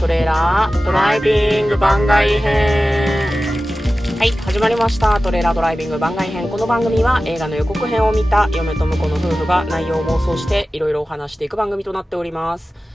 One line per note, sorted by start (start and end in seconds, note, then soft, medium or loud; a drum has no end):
0.00 0.71 C2 loud
0.19 0.70 C3 medium
0.19 0.70 A#3 medium
0.19 0.70 F4 medium
0.19 0.71 C5 medium
0.34 2.37 D#5 medium
0.34 ride medium
0.34 shaker medium
0.58 snare soft
0.58 shaker soft
0.73 0.94 D2 loud
0.73 1.05 D3 medium
0.73 1.05 A3 medium
0.73 3.82 D4 medium
0.73 1.05 F4 medium
0.73 3.82 C5 medium
0.73 1.05 C5 medium
0.73 3.82 F5 medium
0.73 2.96 F5 loud
0.73 kick loud
0.73 ride medium
0.73 shaker medium
0.97 snare medium
0.97 shaker soft
1.12 3.77 C5 medium
1.12 ride medium
1.12 shaker medium
1.35 kick loud
1.35 shaker soft
1.51 snare loud
1.51 ride medium
1.51 shaker soft
1.74 kick medium
1.90 2.48 A1 medium
1.90 ride medium
1.90 shaker medium
2.13 ride soft
2.13 shaker soft
2.28 3.08 D5 medium
2.28 ride medium
2.28 shaker medium
2.52 3.82 D2 medium
2.52 kick medium
2.52 shaker soft
2.68 ride medium
2.68 shaker medium
2.92 shaker soft
3.07 5.54 D5 medium
3.07 snare loud
3.07 ride medium
3.07 shaker medium
3.31 3.82 D3 medium
3.31 3.82 A3 medium
3.31 3.82 F4 medium
3.31 3.82 C5 medium
3.46 5.69 F5 medium
3.46 ride medium
3.46 shaker medium
3.69 snare soft
3.69 shaker soft
3.85 4.06 A#1 loud
3.85 4.16 A#2 medium
3.85 6.94 A#3 medium
3.85 4.17 A#3 medium
3.85 4.17 G4 medium
3.85 10.05 G4 medium
3.85 10.05 D5 medium
3.85 4.17 D5 medium
3.85 kick loud
3.85 open hi-hat medium
3.85 shaker medium
4.09 snare medium
4.09 shaker soft
4.24 kick loud
4.24 ride medium
4.24 shaker medium
4.47 kick medium
4.47 shaker soft
4.63 snare loud
4.63 ride medium
4.63 shaker soft
4.86 kick medium
5.02 5.60 F1 medium
5.02 kick medium
5.02 ride medium
5.02 shaker medium
5.25 shaker soft
5.41 ride medium
5.41 shaker medium
5.64 ride soft
5.64 shaker soft
5.80 ride medium
5.80 shaker medium
6.04 snare soft
6.04 shaker soft
6.19 snare loud
6.19 ride medium
6.19 shaker medium
6.43 6.93 A#2 medium
6.43 6.93 A#3 medium
6.43 6.94 G4 medium
6.43 6.94 D5 medium
6.58 ride medium
6.58 shaker medium
6.82 snare medium
6.82 shaker soft
6.97 7.17 D#2 loud
6.97 7.28 D#3 medium
6.97 7.28 A#3 medium
6.97 10.06 D#4 medium
6.97 7.28 G4 medium
6.97 7.29 D5 medium
6.97 kick loud
6.97 ride medium
6.97 shaker medium
7.21 snare soft
7.21 shaker soft
7.36 ride medium
7.36 shaker loud
7.59 kick medium
7.59 shaker soft
7.75 8.53 D5 loud
7.75 snare loud
7.75 ride medium
7.75 shaker soft
7.98 kick loud
8.14 8.72 A#1 medium
8.14 ride medium
8.14 shaker loud
8.37 ride soft
8.37 shaker soft
8.53 10.62 D5 loud
8.53 ride medium
8.53 shaker medium
8.76 10.06 D#2 medium
8.76 kick loud
8.76 shaker soft
8.92 snare medium
8.92 ride medium
8.92 shaker medium
9.04 snare medium
9.04 ride medium
9.15 snare medium
9.15 ride medium
9.15 shaker soft
9.23 snare medium
9.23 ride medium
9.31 10.62 A#4 medium
9.31 snare loud
9.31 ride medium
9.31 shaker medium
9.55 10.05 D#3 medium
9.55 10.05 A#3 medium
9.55 10.05 G4 medium
9.55 10.06 D5 medium
9.70 10.62 C5 medium
9.70 ride medium
9.70 shaker medium
9.93 snare soft
9.93 shaker soft
10.09 10.29 C2 loud
10.09 10.40 C3 medium
10.09 10.40 A#3 medium
10.09 10.62 C4 medium
10.09 10.40 F4 medium
10.09 10.62 A#4 medium
10.09 10.41 C5 medium
10.09 10.62 F5 medium
10.09 kick loud
10.09 open hi-hat medium
10.09 shaker medium
10.32 snare medium
10.32 shaker soft
10.48 kick medium
10.48 ride medium
10.48 shaker medium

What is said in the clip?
トレーラードライビング番外編。はい、始まりました。トレーラードライビング番外編。この番組は映画の予告編を見た嫁と婿の夫婦が内容を妄想していろいろお話していく番組となっております。